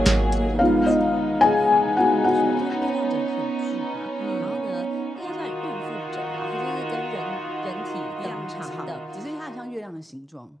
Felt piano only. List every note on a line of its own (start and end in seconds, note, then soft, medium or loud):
0.00 0.62 F#3 soft
0.00 0.61 D#4 soft
0.00 0.61 F4 medium
0.00 0.62 F#4 medium
0.00 0.59 F5 medium
0.00 0.62 F#5 medium
0.59 0.97 G#3 soft
0.59 0.97 B3 soft
0.59 0.87 D#4 medium
0.59 0.86 F4 medium
0.59 0.88 F5 medium
0.86 1.40 D#4 medium
0.86 1.38 D#5 medium
1.41 1.95 G#4 medium
1.41 1.93 G#5 loud
1.97 2.23 G#3 soft
1.97 2.24 B3 soft
1.97 2.24 D#4 soft
1.97 2.25 F#4 soft
1.97 2.23 F#5 medium
2.24 2.80 F#4 medium
2.24 2.78 F#5 medium